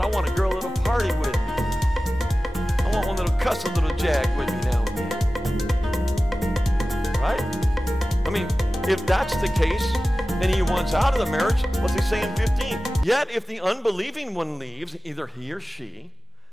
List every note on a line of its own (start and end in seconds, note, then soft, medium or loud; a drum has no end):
0.00 0.31 C2 loud
0.00 0.99 D#4 loud
0.00 0.27 F4 medium
0.00 0.10 C5 medium
0.00 cross-stick medium
0.00 shaker soft
0.13 0.85 A#4 medium
0.13 closed hi-hat soft
0.13 shaker medium
0.27 1.33 F4 loud
0.27 cross-stick medium
0.27 closed hi-hat soft
0.27 shaker soft
0.37 1.56 C5 medium
0.37 kick loud
0.37 closed hi-hat medium
0.37 shaker medium
0.51 cross-stick medium
0.51 shaker soft
0.61 2.41 C4 medium
0.61 closed hi-hat soft
0.61 shaker medium
0.76 0.82 F2 medium
0.76 kick medium
0.76 closed hi-hat soft
0.76 shaker soft
0.85 1.11 F2 medium
0.85 2.06 A#4 medium
0.85 kick loud
0.85 cross-stick loud
0.85 closed hi-hat medium
0.85 shaker soft
1.00 1.48 D#4 loud
1.00 closed hi-hat medium
1.00 shaker soft
1.09 1.27 G#1 loud
1.09 cross-stick medium
1.09 shaker medium
1.24 2.60 G#4 loud
1.24 closed hi-hat soft
1.24 shaker soft
1.33 1.77 F1 loud
1.33 9.04 G#3 medium
1.33 9.04 D#4 medium
1.33 9.04 F4 medium
1.33 2.20 F4 medium
1.33 9.04 G#4 medium
1.33 2.31 A#5 loud
1.33 kick loud
1.33 cross-stick loud
1.33 closed hi-hat medium
1.33 djembe tone medium
1.33 shaker medium
1.48 2.93 D#4 loud
1.48 shaker soft
1.57 cross-stick medium
1.57 djembe slap medium
1.57 djembe tone medium
1.57 low conga medium
1.57 shaker medium
1.72 closed hi-hat soft
1.72 shaker soft
1.82 2.25 C2 loud
1.82 kick loud
1.82 closed hi-hat medium
1.82 shaker medium
1.96 cross-stick medium
1.96 djembe tone medium
2.05 3.34 A#4 medium
2.05 closed hi-hat soft
2.05 high conga medium
2.05 shaker medium
2.20 2.54 F4 loud
2.20 cross-stick medium
2.20 closed hi-hat soft
2.20 djembe tone medium
2.20 shaker soft
2.29 2.48 G#1 medium
2.29 2.54 G#5 loud
2.29 kick loud
2.29 closed hi-hat medium
2.29 shaker medium
2.45 cross-stick medium
2.45 djembe slap medium
2.54 3.46 F1 medium
2.54 2.78 F4 medium
2.54 3.04 G#5 loud
2.54 djembe slap medium
2.54 high conga medium
2.54 djembe tone medium
2.54 shaker medium
2.69 3.88 C5 medium
2.69 kick medium
2.69 closed hi-hat soft
2.69 shaker soft
2.78 3.65 F4 medium
2.78 kick loud
2.78 cross-stick medium
2.78 closed hi-hat medium
2.78 high conga medium
2.78 djembe tone loud
2.78 shaker medium
2.92 4.38 D#4 loud
2.92 closed hi-hat soft
2.92 low conga medium
3.02 3.25 F5 medium
3.02 cross-stick medium
3.02 djembe slap medium
3.02 shaker medium
3.17 closed hi-hat soft
3.17 djembe tone medium
3.17 shaker soft
3.26 3.72 F5 loud
3.26 kick loud
3.26 closed hi-hat medium
3.26 shaker medium
3.41 cross-stick medium
3.41 djembe tone medium
3.41 shaker soft
3.51 4.78 A#4 medium
3.51 djembe slap medium
3.51 shaker medium
3.66 3.99 F4 loud
3.66 cross-stick medium
3.66 closed hi-hat soft
3.66 high conga medium
3.66 shaker soft
3.74 4.18 C2 loud
3.74 3.97 G#5 loud
3.74 kick loud
3.74 closed hi-hat medium
3.74 djembe tone medium
3.74 shaker medium
3.90 cross-stick loud
3.99 4.24 F4 medium
3.99 4.98 G#5 loud
3.99 closed hi-hat soft
3.99 djembe tone loud
3.99 high conga medium
3.99 shaker medium
4.14 5.33 C5 medium
4.14 closed hi-hat soft
4.14 shaker soft
4.24 4.33 D#1 medium
4.24 5.10 F4 medium
4.24 kick loud
4.24 cross-stick loud
4.24 closed hi-hat medium
4.24 shaker medium
4.38 5.83 D#4 medium
4.38 djembe tone medium
4.48 cross-stick medium
4.48 djembe slap loud
4.48 high conga medium
4.48 shaker loud
4.62 kick medium
4.62 closed hi-hat soft
4.62 djembe slap loud
4.62 djembe tone medium
4.62 shaker soft
4.72 kick loud
4.72 closed hi-hat medium
4.72 shaker medium
4.87 cross-stick medium
4.87 closed hi-hat soft
4.87 djembe slap medium
4.96 6.24 A#4 medium
4.96 5.91 F5 medium
4.96 high conga medium
4.96 djembe tone medium
4.96 shaker loud
5.11 5.45 F4 loud
5.11 cross-stick medium
5.11 closed hi-hat soft
5.11 shaker soft
5.21 5.64 F1 loud
5.21 kick loud
5.21 closed hi-hat medium
5.21 djembe tone loud
5.21 shaker medium
5.35 cross-stick medium
5.35 shaker soft
5.45 5.69 F4 medium
5.45 djembe slap medium
5.45 low conga medium
5.45 shaker loud
5.59 6.78 C5 medium
5.59 closed hi-hat soft
5.59 djembe tone medium
5.59 shaker soft
5.69 6.12 C2 loud
5.69 6.56 F4 medium
5.69 kick loud
5.69 cross-stick loud
5.69 closed hi-hat medium
5.69 shaker medium
5.83 7.28 D#4 loud
5.83 djembe tone loud
5.93 cross-stick medium
5.93 closed hi-hat soft
5.93 high conga medium
5.93 shaker loud
6.08 closed hi-hat soft
6.08 shaker soft
6.17 6.35 G#1 medium
6.17 6.62 F5 medium
6.17 kick loud
6.17 closed hi-hat medium
6.17 djembe tone medium
6.17 shaker medium
6.32 cross-stick medium
6.32 djembe slap medium
6.42 7.33 F1 medium
6.42 7.69 A#4 medium
6.42 djembe slap medium
6.42 djembe tone medium
6.42 high conga medium
6.42 shaker medium
6.56 6.90 F4 loud
6.56 kick medium
6.56 cross-stick medium
6.56 closed hi-hat soft
6.56 shaker soft
6.65 7.15 G#5 loud
6.65 kick loud
6.65 closed hi-hat medium
6.65 high conga medium
6.65 shaker medium
6.80 cross-stick medium
6.80 closed hi-hat soft
6.80 djembe tone medium
6.80 low conga medium
6.90 7.14 F4 medium
6.90 djembe slap medium
6.90 shaker loud
7.04 8.23 C5 medium
7.04 closed hi-hat soft
7.04 djembe tone loud
7.04 shaker soft
7.14 8.01 F4 medium
7.14 7.40 A#5 loud
7.14 kick loud
7.14 cross-stick medium
7.14 closed hi-hat medium
7.14 shaker medium
7.29 8.35 D#4 loud
7.29 shaker soft
7.38 8.11 G#5 loud
7.38 cross-stick medium
7.38 djembe slap medium
7.38 djembe tone medium
7.38 low conga medium
7.38 shaker medium
7.53 closed hi-hat soft
7.53 high conga medium
7.53 shaker soft
7.62 8.06 C2 loud
7.62 kick loud
7.62 closed hi-hat medium
7.62 djembe tone medium
7.62 shaker medium
7.77 cross-stick medium
7.86 9.14 A#4 medium
7.86 closed hi-hat soft
7.86 high conga medium
7.86 shaker medium
8.01 8.59 F4 loud
8.01 cross-stick medium
8.01 closed hi-hat soft
8.01 djembe tone medium
8.01 shaker soft
8.11 8.20 D#1 medium
8.11 kick loud
8.11 closed hi-hat medium
8.11 high conga medium
8.11 shaker medium
8.25 cross-stick medium
8.25 djembe tone medium
8.25 shaker soft
8.35 9.22 D#4 medium
8.35 djembe slap medium
8.35 high conga medium
8.35 shaker loud
8.50 kick medium
8.50 closed hi-hat soft
8.50 djembe slap medium
8.50 shaker soft
8.59 9.07 F4 medium
8.59 kick loud
8.59 cross-stick medium
8.59 closed hi-hat medium
8.59 djembe tone medium
8.59 shaker medium
8.74 9.94 C4 medium
8.74 closed hi-hat soft
8.74 djembe slap medium
8.83 8.90 G#5 loud
8.83 cross-stick medium
8.83 high conga medium
8.83 djembe tone medium
8.83 shaker medium
8.98 closed hi-hat soft
8.98 shaker soft
9.07 9.51 F1 loud
9.07 12.91 G#3 medium
9.07 13.03 C4 medium
9.07 10.28 F4 medium
9.07 13.03 A#4 medium
9.07 10.06 A#5 loud
9.07 kick loud
9.07 cross-stick medium
9.07 closed hi-hat medium
9.07 djembe tone medium
9.07 shaker medium
9.22 10.67 D#4 loud
9.22 shaker soft
9.32 cross-stick medium
9.32 djembe slap medium
9.32 djembe tone medium
9.32 low conga medium
9.32 shaker medium
9.46 closed hi-hat soft
9.46 shaker soft
9.56 9.99 C2 loud
9.56 kick loud
9.56 closed hi-hat medium
9.56 shaker medium
9.71 cross-stick medium
9.71 djembe tone medium
9.80 11.08 A#4 medium
9.80 closed hi-hat soft
9.80 high conga medium
9.80 shaker medium
9.94 11.40 C4 medium
9.94 cross-stick medium
9.94 closed hi-hat soft
9.94 djembe tone medium
9.94 shaker soft
10.05 10.22 G#1 medium
10.05 10.28 G#5 loud
10.05 kick loud
10.05 closed hi-hat medium
10.05 shaker medium
10.19 cross-stick medium
10.19 djembe slap medium
10.29 11.20 F1 medium
10.29 10.53 F4 medium
10.29 10.79 G#5 loud
10.29 djembe slap loud
10.29 high conga medium
10.29 djembe tone medium
10.29 shaker medium
10.43 11.62 C5 medium
10.43 kick medium
10.43 closed hi-hat soft
10.43 shaker soft
10.52 11.74 F4 medium
10.52 kick loud
10.52 cross-stick medium
10.52 closed hi-hat medium
10.52 high conga medium
10.52 djembe tone medium
10.52 shaker medium
10.67 12.12 D#4 loud
10.67 closed hi-hat soft
10.67 low conga medium
10.77 11.01 F5 medium
10.77 cross-stick medium
10.77 djembe slap medium
10.77 shaker medium
10.91 closed hi-hat soft
10.91 djembe tone medium
10.91 shaker soft
11.01 11.47 F5 loud
11.01 kick loud
11.01 closed hi-hat medium
11.01 shaker soft
11.15 cross-stick medium
11.15 djembe tone medium
11.15 shaker soft
11.26 12.53 A#4 medium
11.26 djembe slap medium
11.26 shaker medium
11.40 12.85 C4 medium
11.40 cross-stick medium
11.40 closed hi-hat soft
11.40 high conga medium
11.40 shaker soft
11.49 11.93 C2 loud
11.49 11.56 G#5 medium
11.49 kick loud
11.49 closed hi-hat medium
11.49 djembe tone medium
11.49 shaker medium
11.64 cross-stick medium
11.73 11.98 F4 medium
11.73 12.67 G#5 loud
11.73 closed hi-hat soft
11.73 djembe tone medium
11.73 high conga medium
11.73 shaker medium
11.88 13.03 C5 medium
11.88 closed hi-hat soft
11.88 shaker soft
11.98 12.08 D#1 medium
11.98 13.03 F4 medium
11.98 kick loud
11.98 cross-stick medium
11.98 closed hi-hat medium
11.98 shaker medium
12.12 13.03 D#4 medium
12.12 djembe tone medium
12.22 cross-stick medium
12.22 djembe slap medium
12.22 high conga medium
12.22 shaker medium
12.36 kick medium
12.36 closed hi-hat soft
12.36 djembe slap loud
12.36 djembe tone medium
12.36 shaker soft
12.47 kick loud
12.47 closed hi-hat medium
12.47 shaker medium
12.61 cross-stick medium
12.61 closed hi-hat medium
12.61 djembe slap medium
12.70 13.03 A#4 medium
12.70 12.77 G#5 medium
12.70 high conga medium
12.70 djembe tone medium
12.70 shaker medium
12.85 13.03 C4 medium
12.85 cross-stick medium
12.85 closed hi-hat soft
12.85 shaker soft
12.95 13.03 C2 loud
12.95 13.03 G3 medium
12.95 13.03 E4 medium
12.95 13.03 A#5 loud
12.95 kick loud
12.95 closed hi-hat medium
12.95 djembe tone medium
12.95 shaker soft